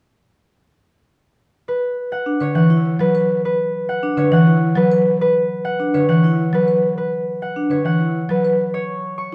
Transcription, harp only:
1.68 2.99 B4 medium
2.12 2.54 F#5 medium
2.42 4.16 C#5 medium
2.55 3.88 F#5 medium
3.00 3.44 B4 medium
3.45 4.76 B4 medium
3.89 4.32 F#5 medium
4.18 5.93 C#5 medium
4.33 5.63 F#5 medium
4.77 5.20 B4 medium
5.21 6.53 B4 medium
5.65 6.08 F#5 medium
5.94 7.70 C#5 medium
6.09 7.41 F#5 medium
6.54 6.96 B4 medium
6.98 8.29 B4 medium
7.42 7.84 F#5 medium
7.71 8.73 C#5 soft
7.85 9.35 F#5 medium
8.30 8.76 B4 medium
8.74 9.35 C#5 medium
9.18 9.35 C#6 medium

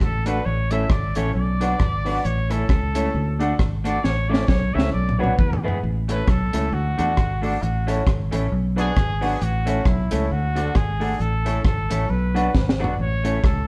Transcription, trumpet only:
0.00 0.28 A4 loud
0.26 0.47 B4 loud
0.45 0.73 C#5 loud
0.71 0.92 E5 loud
0.91 1.18 D5 loud
1.16 1.34 C#5 loud
1.35 2.26 D5 loud
2.25 2.53 C#5 loud
2.51 3.59 A4 medium
3.85 4.05 D5 loud
4.04 4.31 C#5 loud
4.29 4.49 D5 loud
4.48 4.75 C#5 loud
4.74 4.92 E5 loud
4.93 5.20 D5 medium
5.19 5.37 C#5 medium
5.38 5.62 B4 medium
6.11 6.31 B4 loud
6.29 6.75 A4 loud
6.73 7.44 F#4 loud
7.44 7.64 D4 medium
7.62 8.07 F#4 medium
8.79 9.44 G#4 loud
9.43 9.89 F#4 medium
9.87 10.33 E4 medium
10.32 10.77 F#4 loud
10.76 11.22 G#4 loud
11.21 11.65 A4 loud
11.65 12.11 A4 loud
12.10 12.75 B4 loud
13.00 13.46 C#5 loud
13.44 13.67 A4 medium

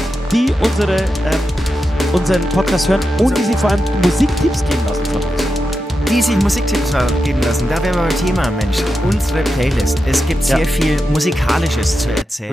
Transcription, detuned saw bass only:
0.00 0.29 E1 medium
0.48 0.80 D2 loud
0.81 0.97 D2 loud
0.98 1.14 D2 loud
1.15 1.65 A1 loud
1.66 1.82 D2 loud
1.83 2.16 D2 loud
2.17 3.00 E1 loud
3.02 3.17 D2 loud
3.53 3.68 D2 medium
3.70 3.85 D2 loud
3.86 4.36 A1 loud
4.37 4.53 D2 loud
4.54 4.87 D2 loud
4.88 5.72 E1 loud
5.90 6.22 D2 loud
6.24 6.39 D2 medium
6.41 6.56 D2 loud
6.58 7.07 A1 loud
7.09 7.24 D2 loud
7.25 7.58 D2 loud
7.59 8.43 E1 loud
8.61 9.11 A1 loud
9.12 9.28 D2 medium
9.29 9.78 A1 loud
9.97 10.29 D2 loud
11.32 11.65 D2 loud
11.66 11.82 D2 medium
11.83 11.99 D2 loud
12.00 12.22 A1 loud

